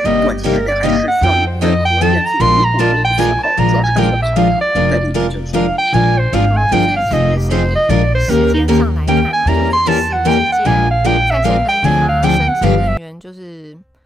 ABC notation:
X:1
M:3/4
L:1/8
Q:"Swing" 1/4=153
K:Bbmix
V:1 name="Clarinet"
e G B d e _g | g c e g =a b | c' b =a g _a =a | b a g =e f d- |
d2 z2 f g | a c f a g f | e G c e d c | B E z2 g a |
b c' =a _g =g _g | a f g =e f g | a f g _g f =e |]
V:2 name="Steel-string acoustic guitar"
[C,G,B,EG] z [C,G,B,EG] z [C,G,B,EG] z | [F,CE=A] z [F,CEA] z [F,CEA] z | [F,A,DFB] z [F,A,DFB] z [F,A,DFB] z | [F,A,DFB] z [F,A,DFB] z [F,A,DFB] z |
[F,A,DFB] z [F,A,DFB] z [F,A,DFB] z | [F,A,DFB] z [F,A,DFB] z [F,A,DFB] z | [F,CEA] z [F,CEA] z [F,A,DFB] z | [E,B,_DGB] z [E,B,DGB] z [E,B,DGB] z |
[=E,B,^CG] z [E,B,CG] z [E,B,CG] z | [F,A,DFB] z [F,A,DFB] z [F,A,DFB] z | [D,F,CDA] z [D,F,CDA] z [D,F,=B,DG] z |]
V:3 name="Steel-string acoustic guitar"
[C,G,B,EG] z [C,G,B,EG] z [C,G,B,EG] z | [F,CE=A] z [F,CEA] z [F,CEA] z | [F,A,DFB] z [F,A,DFB] z [F,A,DFB] z | [F,A,DFB] z [F,A,DFB] z [F,A,DFB] z |
[F,A,DFB] z [F,A,DFB] z [F,A,DFB] z | [F,A,DFB] z [F,A,DFB] z [F,A,DFB] z | [F,CEA] z [F,CEA] z [F,A,DFB] z | [E,B,_DGB] z [E,B,DGB] z [E,B,DGB] z |
[=E,G,^C=EB] z [E,G,CEB] z [E,G,CEB] z | [F,A,DFB] z [F,A,DFB] z [F,A,DFB] z | [D,F,CDA] z [D,F,CDA] z [D,F,=B,DG] z |]
V:4 name="Upright bass" clef=bass
G,,,6 | F,,6 | B,,,6 | B,,,6 |
F,,,6 | B,,,2 A,,,2 G,,,2 | F,,,4 B,,,2 | E,,6 |
=E,,6 | B,,,6 | D,,4 G,,,2 |]